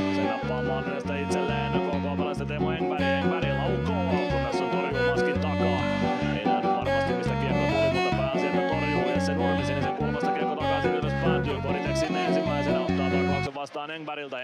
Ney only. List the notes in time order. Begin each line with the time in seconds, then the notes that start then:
Already playing: D5
0.22 C#5 D5
0.42 B4
1.04 A#4
2.98 C#5
3.22 B4
3.42 C#5
3.66 B4
3.84 B4
3.89 A#4
4.10 D5
4.29 C#5
4.52 A#4
4.92 B4
5.16 B4
5.34 D5
6.86 C#5
7.09 C#5
7.13 B4
7.28 A#4
7.51 D5
7.71 F#5
7.75 E5
7.94 F#5
8.15 F#5
8.19 E5
8.36 D5 E5
8.57 C#5
8.74 D5
9.08 D5
9.18 C#5
9.39 D5
9.44 C#5
9.58 D5
9.81 C#5
9.99 B4
10.61 D5
10.66 C#5
10.84 B4
11.03 D5
11.08 C#5
11.26 B4
11.46 A#4
11.50 G4
11.57 A#4
11.69 D5
11.89 E5
12.05 F#5 G5
12.28 E5
12.46 E5
12.50 D5
12.71 E5
12.88 G5
12.92 F#5